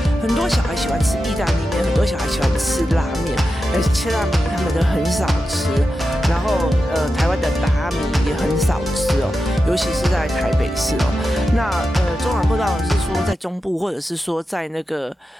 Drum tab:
CC |----------------|----------------|x---------------|----------------|
HH |x-oxx-oxx-oxx-ox|x-oxx-oxx-oxx-ox|x-oxx-oxx-oxx-ox|x-oxx-oxx-oxx-ox|
CP |----x-------x---|--x-x-------x---|----x-------x---|--x-x-------x---|
SD |-----r--------r-|-----r--------r-|-----r--------r-|-----r--------r-|
BD |o---o---o---o---|o---o---o---o---|o---o---o---o---|o---o---o---o---|

CC |----------------|----------------|----------------|
HH |x-oxx-oxx-oxx-ox|x-oxx-oxx-oxx-ox|x-oxx-oxx-oxx-ox|
CP |----x-------x---|--x-x-------x---|----x-------x---|
SD |-----r--------r-|-----r--------r-|-----r--------r-|
BD |o---o---o---o---|o---o---o---o---|o---o---o---o---|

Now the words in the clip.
很多小孩喜欢吃意大利面，很多小孩喜欢吃拉面，那切拉米他们就很少吃，然后呃，台湾的达米也很少吃哦，尤其是在台北市哦。那呃，中南部当然是说在中部，或者是说在那个